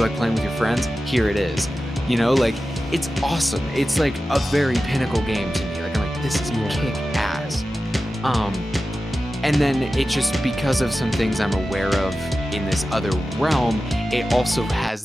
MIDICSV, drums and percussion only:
0, 0, Header, 1, 2, 480
1, 0, Start_track
1, 0, Key_signature, 2, "major"
1, 0, Tempo, 398142
1, 1412, Time_signature, 4, 2, 24, 8
1, 17942, End_track
2, 0, Start_track
2, 0, Title_t, "Drums"
2, 210, Note_on_c, 9, 42, 48
2, 330, Note_off_c, 9, 42, 0
2, 441, Note_on_c, 9, 42, 68
2, 448, Note_on_c, 9, 36, 93
2, 561, Note_off_c, 9, 42, 0
2, 568, Note_off_c, 9, 36, 0
2, 690, Note_on_c, 9, 42, 51
2, 810, Note_off_c, 9, 42, 0
2, 926, Note_on_c, 9, 42, 74
2, 930, Note_on_c, 9, 36, 94
2, 939, Note_on_c, 9, 38, 91
2, 1046, Note_off_c, 9, 42, 0
2, 1051, Note_off_c, 9, 36, 0
2, 1059, Note_off_c, 9, 38, 0
2, 1167, Note_on_c, 9, 42, 53
2, 1288, Note_off_c, 9, 42, 0
2, 1404, Note_on_c, 9, 42, 74
2, 1412, Note_on_c, 9, 36, 98
2, 1524, Note_off_c, 9, 42, 0
2, 1532, Note_off_c, 9, 36, 0
2, 1649, Note_on_c, 9, 42, 57
2, 1770, Note_off_c, 9, 42, 0
2, 1792, Note_on_c, 9, 38, 26
2, 1893, Note_on_c, 9, 42, 74
2, 1894, Note_on_c, 9, 36, 103
2, 1906, Note_off_c, 9, 38, 0
2, 1906, Note_on_c, 9, 38, 98
2, 2014, Note_off_c, 9, 42, 0
2, 2015, Note_off_c, 9, 36, 0
2, 2027, Note_off_c, 9, 38, 0
2, 2131, Note_on_c, 9, 42, 57
2, 2252, Note_off_c, 9, 42, 0
2, 2363, Note_on_c, 9, 42, 79
2, 2373, Note_on_c, 9, 36, 96
2, 2484, Note_off_c, 9, 42, 0
2, 2494, Note_off_c, 9, 36, 0
2, 2613, Note_on_c, 9, 42, 53
2, 2733, Note_off_c, 9, 42, 0
2, 2843, Note_on_c, 9, 42, 78
2, 2853, Note_on_c, 9, 36, 90
2, 2857, Note_on_c, 9, 38, 97
2, 2964, Note_off_c, 9, 42, 0
2, 2973, Note_off_c, 9, 36, 0
2, 2977, Note_off_c, 9, 38, 0
2, 3092, Note_on_c, 9, 42, 54
2, 3213, Note_off_c, 9, 42, 0
2, 3329, Note_on_c, 9, 42, 77
2, 3332, Note_on_c, 9, 36, 89
2, 3449, Note_off_c, 9, 42, 0
2, 3453, Note_off_c, 9, 36, 0
2, 3570, Note_on_c, 9, 42, 53
2, 3691, Note_off_c, 9, 42, 0
2, 3814, Note_on_c, 9, 36, 96
2, 3814, Note_on_c, 9, 42, 72
2, 3827, Note_on_c, 9, 38, 92
2, 3934, Note_off_c, 9, 42, 0
2, 3935, Note_off_c, 9, 36, 0
2, 3947, Note_off_c, 9, 38, 0
2, 4047, Note_on_c, 9, 42, 53
2, 4168, Note_off_c, 9, 42, 0
2, 4294, Note_on_c, 9, 36, 92
2, 4294, Note_on_c, 9, 42, 70
2, 4414, Note_off_c, 9, 36, 0
2, 4414, Note_off_c, 9, 42, 0
2, 4533, Note_on_c, 9, 42, 51
2, 4654, Note_off_c, 9, 42, 0
2, 4773, Note_on_c, 9, 36, 96
2, 4773, Note_on_c, 9, 42, 68
2, 4787, Note_on_c, 9, 38, 97
2, 4893, Note_off_c, 9, 36, 0
2, 4894, Note_off_c, 9, 42, 0
2, 4907, Note_off_c, 9, 38, 0
2, 5013, Note_on_c, 9, 42, 50
2, 5134, Note_off_c, 9, 42, 0
2, 5248, Note_on_c, 9, 42, 88
2, 5248, Note_on_c, 9, 49, 98
2, 5251, Note_on_c, 9, 36, 105
2, 5369, Note_off_c, 9, 42, 0
2, 5369, Note_off_c, 9, 49, 0
2, 5372, Note_off_c, 9, 36, 0
2, 5489, Note_on_c, 9, 42, 68
2, 5609, Note_off_c, 9, 42, 0
2, 5724, Note_on_c, 9, 42, 87
2, 5731, Note_on_c, 9, 36, 104
2, 5737, Note_on_c, 9, 38, 96
2, 5845, Note_off_c, 9, 42, 0
2, 5851, Note_off_c, 9, 36, 0
2, 5858, Note_off_c, 9, 38, 0
2, 5967, Note_on_c, 9, 42, 69
2, 6088, Note_off_c, 9, 42, 0
2, 6106, Note_on_c, 9, 38, 28
2, 6213, Note_on_c, 9, 36, 100
2, 6213, Note_on_c, 9, 42, 91
2, 6227, Note_off_c, 9, 38, 0
2, 6334, Note_off_c, 9, 36, 0
2, 6334, Note_off_c, 9, 42, 0
2, 6451, Note_on_c, 9, 42, 66
2, 6572, Note_off_c, 9, 42, 0
2, 6690, Note_on_c, 9, 42, 84
2, 6694, Note_on_c, 9, 36, 107
2, 6703, Note_on_c, 9, 38, 97
2, 6811, Note_off_c, 9, 42, 0
2, 6815, Note_off_c, 9, 36, 0
2, 6824, Note_off_c, 9, 38, 0
2, 6932, Note_on_c, 9, 42, 61
2, 7052, Note_off_c, 9, 42, 0
2, 7170, Note_on_c, 9, 42, 86
2, 7173, Note_on_c, 9, 36, 109
2, 7291, Note_off_c, 9, 42, 0
2, 7294, Note_off_c, 9, 36, 0
2, 7412, Note_on_c, 9, 42, 64
2, 7533, Note_off_c, 9, 42, 0
2, 7645, Note_on_c, 9, 42, 83
2, 7650, Note_on_c, 9, 36, 109
2, 7658, Note_on_c, 9, 38, 103
2, 7766, Note_off_c, 9, 42, 0
2, 7771, Note_off_c, 9, 36, 0
2, 7779, Note_off_c, 9, 38, 0
2, 7889, Note_on_c, 9, 42, 61
2, 8009, Note_off_c, 9, 42, 0
2, 8025, Note_on_c, 9, 38, 30
2, 8130, Note_on_c, 9, 42, 86
2, 8132, Note_on_c, 9, 36, 102
2, 8146, Note_off_c, 9, 38, 0
2, 8251, Note_off_c, 9, 42, 0
2, 8253, Note_off_c, 9, 36, 0
2, 8378, Note_on_c, 9, 42, 63
2, 8499, Note_off_c, 9, 42, 0
2, 8609, Note_on_c, 9, 42, 86
2, 8612, Note_on_c, 9, 36, 101
2, 8623, Note_on_c, 9, 38, 100
2, 8730, Note_off_c, 9, 42, 0
2, 8733, Note_off_c, 9, 36, 0
2, 8743, Note_off_c, 9, 38, 0
2, 8858, Note_on_c, 9, 42, 63
2, 8979, Note_off_c, 9, 42, 0
2, 9092, Note_on_c, 9, 36, 98
2, 9093, Note_on_c, 9, 42, 85
2, 9213, Note_off_c, 9, 36, 0
2, 9214, Note_off_c, 9, 42, 0
2, 9338, Note_on_c, 9, 42, 68
2, 9458, Note_off_c, 9, 42, 0
2, 9470, Note_on_c, 9, 38, 32
2, 9572, Note_on_c, 9, 42, 93
2, 9573, Note_on_c, 9, 36, 108
2, 9585, Note_off_c, 9, 38, 0
2, 9585, Note_on_c, 9, 38, 109
2, 9692, Note_off_c, 9, 42, 0
2, 9694, Note_off_c, 9, 36, 0
2, 9706, Note_off_c, 9, 38, 0
2, 9817, Note_on_c, 9, 42, 67
2, 9938, Note_off_c, 9, 42, 0
2, 9956, Note_on_c, 9, 38, 28
2, 10056, Note_on_c, 9, 36, 109
2, 10061, Note_on_c, 9, 42, 93
2, 10076, Note_off_c, 9, 38, 0
2, 10176, Note_off_c, 9, 36, 0
2, 10182, Note_off_c, 9, 42, 0
2, 10299, Note_on_c, 9, 42, 69
2, 10419, Note_off_c, 9, 42, 0
2, 10535, Note_on_c, 9, 36, 101
2, 10540, Note_on_c, 9, 42, 90
2, 10554, Note_on_c, 9, 38, 108
2, 10655, Note_off_c, 9, 36, 0
2, 10661, Note_off_c, 9, 42, 0
2, 10674, Note_off_c, 9, 38, 0
2, 10774, Note_on_c, 9, 42, 65
2, 10895, Note_off_c, 9, 42, 0
2, 11013, Note_on_c, 9, 36, 105
2, 11016, Note_on_c, 9, 42, 91
2, 11134, Note_off_c, 9, 36, 0
2, 11136, Note_off_c, 9, 42, 0
2, 11254, Note_on_c, 9, 42, 71
2, 11375, Note_off_c, 9, 42, 0
2, 11492, Note_on_c, 9, 42, 90
2, 11494, Note_on_c, 9, 36, 111
2, 11506, Note_on_c, 9, 38, 114
2, 11613, Note_off_c, 9, 42, 0
2, 11614, Note_off_c, 9, 36, 0
2, 11626, Note_off_c, 9, 38, 0
2, 11738, Note_on_c, 9, 42, 60
2, 11859, Note_off_c, 9, 42, 0
2, 11975, Note_on_c, 9, 36, 106
2, 11975, Note_on_c, 9, 42, 87
2, 12095, Note_off_c, 9, 42, 0
2, 12096, Note_off_c, 9, 36, 0
2, 12218, Note_on_c, 9, 42, 63
2, 12339, Note_off_c, 9, 42, 0
2, 12455, Note_on_c, 9, 36, 98
2, 12458, Note_on_c, 9, 42, 83
2, 12471, Note_on_c, 9, 38, 105
2, 12575, Note_off_c, 9, 36, 0
2, 12579, Note_off_c, 9, 42, 0
2, 12592, Note_off_c, 9, 38, 0
2, 12698, Note_on_c, 9, 42, 56
2, 12819, Note_off_c, 9, 42, 0
2, 12930, Note_on_c, 9, 42, 85
2, 12933, Note_on_c, 9, 36, 102
2, 13051, Note_off_c, 9, 42, 0
2, 13054, Note_off_c, 9, 36, 0
2, 13175, Note_on_c, 9, 42, 66
2, 13295, Note_off_c, 9, 42, 0
2, 13413, Note_on_c, 9, 42, 95
2, 13415, Note_on_c, 9, 36, 104
2, 13427, Note_on_c, 9, 38, 108
2, 13534, Note_off_c, 9, 42, 0
2, 13536, Note_off_c, 9, 36, 0
2, 13547, Note_off_c, 9, 38, 0
2, 13653, Note_on_c, 9, 42, 70
2, 13773, Note_off_c, 9, 42, 0
2, 13889, Note_on_c, 9, 42, 91
2, 13895, Note_on_c, 9, 36, 112
2, 14010, Note_off_c, 9, 42, 0
2, 14016, Note_off_c, 9, 36, 0
2, 14132, Note_on_c, 9, 42, 68
2, 14253, Note_off_c, 9, 42, 0
2, 14368, Note_on_c, 9, 42, 87
2, 14375, Note_on_c, 9, 36, 104
2, 14381, Note_on_c, 9, 38, 103
2, 14488, Note_off_c, 9, 42, 0
2, 14495, Note_off_c, 9, 36, 0
2, 14502, Note_off_c, 9, 38, 0
2, 14611, Note_on_c, 9, 42, 68
2, 14732, Note_off_c, 9, 42, 0
2, 14849, Note_on_c, 9, 42, 95
2, 14855, Note_on_c, 9, 36, 104
2, 14969, Note_off_c, 9, 42, 0
2, 14976, Note_off_c, 9, 36, 0
2, 15095, Note_on_c, 9, 42, 76
2, 15216, Note_off_c, 9, 42, 0
2, 15332, Note_on_c, 9, 42, 91
2, 15335, Note_on_c, 9, 36, 110
2, 15346, Note_on_c, 9, 38, 108
2, 15453, Note_off_c, 9, 42, 0
2, 15456, Note_off_c, 9, 36, 0
2, 15466, Note_off_c, 9, 38, 0
2, 15577, Note_on_c, 9, 42, 69
2, 15698, Note_off_c, 9, 42, 0
2, 15715, Note_on_c, 9, 38, 31
2, 15813, Note_on_c, 9, 42, 92
2, 15814, Note_on_c, 9, 36, 112
2, 15836, Note_off_c, 9, 38, 0
2, 15933, Note_off_c, 9, 42, 0
2, 15935, Note_off_c, 9, 36, 0
2, 16055, Note_on_c, 9, 42, 65
2, 16175, Note_off_c, 9, 42, 0
2, 16289, Note_on_c, 9, 42, 89
2, 16292, Note_on_c, 9, 36, 107
2, 16302, Note_on_c, 9, 38, 103
2, 16409, Note_off_c, 9, 42, 0
2, 16413, Note_off_c, 9, 36, 0
2, 16422, Note_off_c, 9, 38, 0
2, 16528, Note_on_c, 9, 42, 62
2, 16648, Note_off_c, 9, 42, 0
2, 16770, Note_on_c, 9, 36, 109
2, 16771, Note_on_c, 9, 42, 93
2, 16891, Note_off_c, 9, 36, 0
2, 16892, Note_off_c, 9, 42, 0
2, 17009, Note_on_c, 9, 42, 71
2, 17130, Note_off_c, 9, 42, 0
2, 17135, Note_on_c, 9, 38, 33
2, 17244, Note_on_c, 9, 42, 94
2, 17247, Note_on_c, 9, 36, 110
2, 17256, Note_off_c, 9, 38, 0
2, 17257, Note_on_c, 9, 38, 104
2, 17365, Note_off_c, 9, 42, 0
2, 17367, Note_off_c, 9, 36, 0
2, 17378, Note_off_c, 9, 38, 0
2, 17485, Note_on_c, 9, 42, 66
2, 17605, Note_off_c, 9, 42, 0
2, 17616, Note_on_c, 9, 38, 32
2, 17718, Note_on_c, 9, 42, 91
2, 17723, Note_on_c, 9, 36, 116
2, 17736, Note_off_c, 9, 38, 0
2, 17839, Note_off_c, 9, 42, 0
2, 17844, Note_off_c, 9, 36, 0
2, 17942, End_track
0, 0, End_of_file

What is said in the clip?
like playing with your friends? Here it is. You know, like it's awesome. It's like a very pinnacle game to me. Like I'm like this is Yeah. kick ass. Um and then it just because of some things I'm aware of in this other realm, it also has